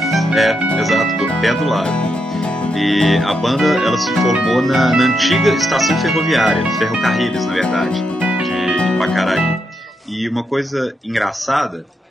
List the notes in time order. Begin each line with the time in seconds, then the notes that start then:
0.00 A3 C#4 E4 F#5
0.11 A#2 E3 G3 C#4 E4 G5
0.30 G3 C#4 E4 F#5
0.40 E3 G3 C#4 E4
0.58 G3 C#4 E4 F#5
0.69 A#2 E3 G3 C#4 E4
0.88 G3 C#4 E4 E5
0.98 E3 G3 C#4 E4
1.17 G3 C#4 E4 C#5
1.27 E2 B2 E3 G#3 B3 E4 B4
1.46 E3 G#3 B3 E4 B4
1.56 E3 G#3 B3 E4
1.75 E3 G#3 B3 E4
1.84 E2 B2 E3 G#3 B3 E4
2.03 E3 G#3 B3 E4
2.13 E3 G#3 B3 E4
2.31 E3 G#3 B3 E4
2.42 E2 B2 E3 G#3 B3 E4
2.61 E3 G#3 B3 E4
2.71 E3 G#3 B3 E4
2.89 E3 G#3 B3 E4
3.00 E2 B2 E3 G#3 B3 E4
3.18 E3 G#3 B3 E4
3.28 E3 G#3 B3 E4
3.47 E3 G#3 B3 E4
3.57 B2 F#3 B3 D#4 F#4 B4
3.76 B3 D#4 F#4 C#5
3.86 F#3 B3 D#4 F#4
4.05 B3 D#4 F#4 B4
4.15 B2 F#3 B3 D#4 F#4 C#5
4.34 B3 D#4 F#4 D#5
4.44 F#3 B3 D#4 F#4
4.62 B3 D#4 F#4
4.72 A2 E3 A3 C#4 E4 F#5
4.91 A3 C#4 E4 E5
5.01 E3 A3 C#4 E4
5.20 A3 C#4 E4
5.31 A2 E3 A3 C#4 E4 C#5
5.49 A3 C#4 E4
5.59 E3 A3 C#4 E4 B4
5.77 A3 C#4 E4 A4
5.88 E2 B2 E3 G#3 B3 E4 B4
6.07 E3 G#3 E4 C#5
6.17 E3 G#3 B3 E4
6.36 E3 G#3 B3 E4 B4
6.46 E2 B2 E3 G#3 B3 E4 B4
6.65 E3 G#3 B3 E4 C#5
6.75 E3 G#3 B3 E4
6.94 E3 G#3 B3 E4 D#5
7.04 B2 F#3 B3 D#4 F#4
7.23 B3 D#4 F#4
7.33 F#3 B3 D#4 F#4
7.51 B3 D#4 F#4
7.62 B2 F#3 B3 D#4 F#4
7.80 B3 D#4 F#4
7.91 F#3 B3 D#4 F#4
8.09 B3 D#4 F#4
8.20 B2 F#3 B3 D#4 F#4 B4
8.38 B3 D#4 F#4 C#5
8.49 F#3 B3 D#4 F#4
8.68 B3 D#4 F#4 D#5
8.78 B2 F#3 B3 D#4 F#4
8.96 B3 D#4 F#4
9.07 F#3 B3 D#4 F#4
9.26 B3 D#4 F#4
9.35 E2 B2 E3 G#3 B3 G#4 E5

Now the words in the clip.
É, exato, do pé do lago. E a banda, ela se formou na, na antiga estação ferroviária, Ferrocarriles, na verdade, de Ipacaraí. E uma coisa engraçada,